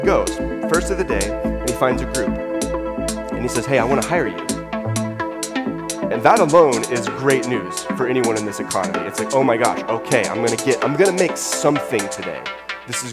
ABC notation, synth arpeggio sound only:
X:1
M:4/4
L:1/16
Q:"Swing 16ths" 1/4=128
K:Ador
V:1 name="Synth arpeggio sound"
z2 E z2 A, z3 E z2 A, z3 | E z2 A, z3 E z2 A, z3 E z | z A, z3 E z2 A, z A, z E z2 C | z3 G, z2 A, z4 G, z2 A, z |
z3 G, z2 A, z4 G, z2 A, z | z3 G, z3 G, z3 G, z3 G, | G, z G, z G, z G, z G, z G, z G, z G, z |]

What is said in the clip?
goes first of the day and he finds a group. And he says, Hey, I want to hire you. And that alone is great news for anyone in this economy. It's like, oh my gosh, okay, I'm gonna get, I'm gonna make something today. This is